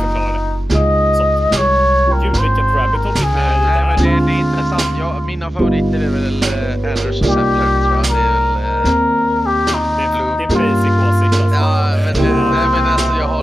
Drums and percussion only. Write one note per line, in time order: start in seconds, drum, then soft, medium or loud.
0.70 brush sweep soft
0.70 snare soft
1.52 snare soft
1.52 hi-hat pedal soft
2.33 brush sweep soft
2.33 snare soft
3.15 snare soft
3.15 hi-hat pedal soft
3.97 brush sweep soft
3.97 snare soft
4.78 snare soft
4.78 hi-hat pedal soft
5.60 brush sweep soft
6.42 snare soft
6.42 hi-hat pedal soft
6.95 snare soft
7.22 brush sweep soft
7.22 snare soft
8.03 snare soft
8.03 hi-hat pedal medium
8.85 brush sweep soft
8.85 snare soft
9.67 snare soft
9.67 hi-hat pedal soft
10.49 brush sweep soft
10.49 snare soft
11.32 snare soft
11.32 hi-hat pedal soft
12.14 brush sweep soft
12.14 snare soft
12.97 snare soft
12.97 hi-hat pedal soft